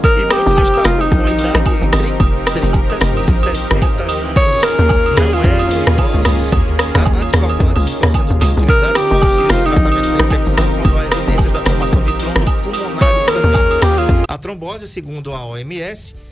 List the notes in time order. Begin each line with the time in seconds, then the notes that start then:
0.04 F3 C4 D#4 G4 A#4, kick, high agogo, shaker
0.19 shaker
0.30 G4, cross-stick, open hi-hat, high agogo, shaker
0.46 F1, shaker
0.57 kick, low woodblock, shaker
0.74 high agogo, shaker
0.84 F1 F4, cross-stick, open hi-hat, shaker
1.00 D#4, high agogo, shaker
1.12 A#1, kick, shaker
1.27 high agogo, shaker
1.38 open hi-hat, shaker
1.54 A1, cross-stick, shaker
1.66 kick, high agogo, low woodblock, shaker
1.82 G1, shaker
1.92 G1, cross-stick, open hi-hat, high agogo, shaker
2.09 shaker
2.20 F1, kick, high agogo, shaker
2.36 shaker
2.46 cross-stick, open hi-hat, high agogo, shaker
2.62 F1, shaker
2.73 kick, low woodblock, shaker
2.90 high agogo, shaker
3.01 F1, cross-stick, open hi-hat, shaker
3.16 high agogo, shaker
3.28 A#1, kick, shaker
3.43 high agogo, shaker
3.55 open hi-hat, shaker
3.70 G1, cross-stick, shaker
3.82 kick, high agogo, low woodblock, shaker
3.98 shaker
4.09 open hi-hat, high agogo, shaker
4.25 shaker
4.36 D#3 A#3 C#4 F4 G#4 C#5, kick, high agogo, shaker
4.52 shaker
4.63 A#4, cross-stick, open hi-hat, high agogo, shaker
4.79 D#2, shaker
4.89 kick, low woodblock, shaker
5.06 high agogo, shaker
5.17 D#2 G#4, cross-stick, open hi-hat, shaker
5.32 F4, high agogo, shaker
5.44 F2, kick, shaker
5.59 high agogo, shaker
5.71 open hi-hat, shaker
5.86 D#2, cross-stick, shaker
5.98 kick, high agogo, low woodblock, shaker
6.14 C#2, shaker
6.25 C#2, cross-stick, open hi-hat, high agogo, shaker
6.41 shaker
6.52 D#2, kick, high agogo, shaker
6.68 shaker
6.79 cross-stick, open hi-hat, high agogo, shaker
6.95 D#2, cross-stick, shaker
7.05 kick, low woodblock, shaker
7.22 high agogo, shaker
7.33 D#2, cross-stick, open hi-hat, shaker
7.48 high agogo, shaker
7.60 F2, kick, shaker
7.76 C#2, high agogo, shaker
7.87 open hi-hat, shaker
8.02 D#2, cross-stick, shaker
8.14 kick, high agogo, low woodblock, shaker
8.30 D#2, shaker
8.41 C#2, open hi-hat, high agogo, shaker
8.57 C2, shaker
8.68 F3 C4 D#4 G4 A#4, kick, high agogo, shaker
8.84 shaker
8.95 G4, cross-stick, open hi-hat, high agogo, shaker
9.11 F1, shaker
9.22 kick, low woodblock, shaker
9.38 high agogo, shaker
9.49 F1 F4, cross-stick, open hi-hat, shaker
9.65 D#4, high agogo, shaker
9.76 A#1, kick, shaker
9.92 high agogo, shaker
10.03 open hi-hat, shaker
10.19 A1, cross-stick, shaker
10.30 kick, high agogo, low woodblock, shaker
10.46 G1, shaker
10.57 G1, cross-stick, open hi-hat, high agogo, shaker
10.74 shaker
10.85 F1, kick, high agogo, shaker
11.00 shaker
11.11 cross-stick, open hi-hat, high agogo, shaker
11.27 F1, shaker
11.38 kick, low woodblock, shaker
11.55 high agogo, shaker
11.65 F1, cross-stick, open hi-hat, shaker
11.81 high agogo, shaker
11.93 A#1, kick, shaker
12.08 high agogo, shaker
12.19 open hi-hat, shaker
12.35 G1, cross-stick, shaker
12.47 kick, high agogo, low woodblock, shaker
12.63 shaker
12.73 open hi-hat, high agogo, shaker
12.90 shaker
13.01 D#3 A#3 C#4 F4 G#4 C#5, kick, high agogo, shaker
13.17 shaker
13.28 A#4, cross-stick, open hi-hat, high agogo, shaker
13.43 D#2, shaker
13.54 kick, low woodblock, shaker
13.71 high agogo, shaker
13.82 D#2 G4, cross-stick, open hi-hat, shaker
13.97 F4, high agogo, shaker
14.09 F2, kick, shaker